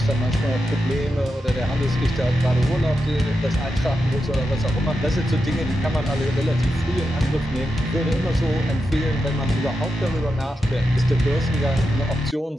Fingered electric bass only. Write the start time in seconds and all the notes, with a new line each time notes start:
Already playing: D1
0.34 A1
0.91 B0
1.48 B0
2.05 E1
2.63 D1
3.20 A1
3.54 B0
4.10 B0
4.34 D1
4.68 G1
4.90 B0
5.48 C1
5.82 B0
6.06 B0
6.63 E1
7.21 D1
7.78 A1
8.12 B0
8.69 B0
8.92 D1
9.49 A1
10.07 B0
10.63 B0
11.20 E1
11.77 D1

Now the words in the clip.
es dann manchmal noch Probleme oder der Handelsrichter hat gerade Urlaub, das eintragen muss oder was auch immer. Das sind so Dinge, die kann man alle relativ früh in Angriff nehmen. Ich würde immer so empfehlen, wenn man überhaupt darüber nachdenkt, dass der Börsengang eine Option